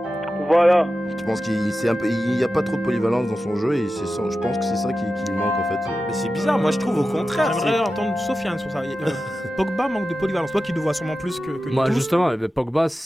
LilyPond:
<<
  \new Staff \with { instrumentName = "Clarinet" } { \time 4/4 \key d \minor \tempo 4 = 60 d''8 c''2~ c''8 bes'8 a'8 | \key g \mixolydian aes'8 bes'8 c''4 bes'4 aes'8 bes'8 | c''2. fis'16 g'16 a'16 f'16 | }
  \new Staff \with { instrumentName = "Harp" } { \time 4/4 \key d \minor << { <g' a' c'' d'' e'' f'' g'' a'' c''' e'''>1~ | \key g \mixolydian <g' a' c'' d'' e'' f'' g'' a'' c''' e'''>8 <aes' d'' f'' aes''>4 <c'' f'' aes'' c'''>8 <d'' g'' bes'' d'''>4. <c'' f'' aes'' c'''>8 | <a' d'' f'' a''>4 <g' c'' e'' g''>2. | } \\ { <d, g c' e'>16 g16 e'16 c'16 bes16 c'16 e'16 c'16 a,16 g16 e'16 c'16 bes16 c'16 e'16 c'16 | f,16 g16 ees'16 c'16 bes16 c'16 ees'16 c'16 c16 g16 ees'16 c'16 bes16 c'16 ees'16 c'16 | g,16 a16 d'16 c'16 b16 c'16 d'16 c'16 d16 a16 d'16 c'16 b16 c'16 d'16 c'16 | } >> }
>>